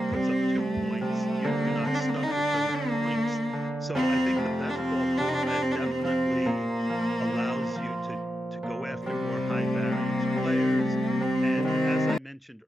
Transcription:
Already playing: harp C3 G3, cello A#3
0.16 harp G3, cello C4
0.59 cello A3
1.01 harp C3, cello A3
1.44 harp D3, cello A#3
1.86 harp D3, cello C4
1.95 cello D4
2.00 cello C4
2.09 cello A#3
2.16 cello C4
2.23 cello D#4
2.27 harp D3, cello D4
2.68 harp D3
2.75 cello A#3
3.53 harp D3
3.95 harp F2, cello C4
4.36 harp C3, cello A3
4.69 cello D4
4.75 harp F3, cello C4
5.18 harp C3, cello D4
5.28 cello D#4
5.34 cello D4
5.42 cello C4
5.47 cello D4
5.62 cello C4
5.71 cello D4
5.76 cello C4
5.86 cello A#3
5.91 cello C4
6.03 harp F3, cello C4
6.46 harp A#2, cello A#3
6.89 harp F3
7.33 harp A#2
7.75 harp F3
8.63 harp A#2
9.04 cello C3 G3, harp C3
9.48 harp G3, cello A3
9.92 harp C3, cello A#3
10.36 harp G3, cello C4
10.79 cello A3
11.03 cello A#3
11.20 harp C3, cello C4
11.57 cello D3
11.61 harp C3, cello D#3
11.65 cello C4
12.08 harp A3, cello D#4
12.14 cello F4

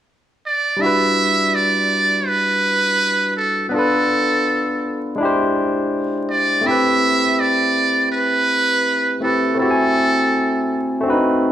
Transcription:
0.46 muted trumpet D5
0.77 tine electric piano G3 D4
0.81 tine electric piano E4 F#4, muted trumpet E5
0.86 tine electric piano B4
1.55 muted trumpet D5
2.27 muted trumpet B4
3.37 muted trumpet A4
3.69 tine electric piano B3 D4, muted trumpet B4
3.74 tine electric piano F4 A4, muted trumpet A4
3.79 tine electric piano B4
5.16 tine electric piano G#3 D4
5.20 tine electric piano E4 G4
5.25 tine electric piano C5
6.30 muted trumpet D5
6.61 tine electric piano A3 C4
6.66 tine electric piano E4 G4, muted trumpet E5
6.71 tine electric piano B4
7.40 muted trumpet D5
8.12 muted trumpet B4
9.20 tine electric piano A3 C4 E4 G4, muted trumpet A4
9.25 tine electric piano B4
9.55 tine electric piano A3 C4
9.59 tine electric piano E4 F#4, muted trumpet A4
9.64 tine electric piano G4
9.71 tine electric piano G#5
11.01 tine electric piano A3 C4
11.05 tine electric piano D4 F#4
11.10 tine electric piano D#4 B4

